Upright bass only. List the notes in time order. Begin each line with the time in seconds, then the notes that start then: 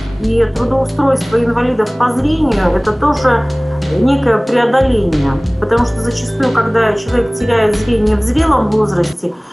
Already playing: G1
0.23 G1
0.56 A1
2.19 G1
2.51 G1
2.84 C2
3.17 D2
4.81 G1
5.12 G1
5.44 G1
5.77 A1
7.41 G1
7.73 G1
8.06 C2
8.38 D2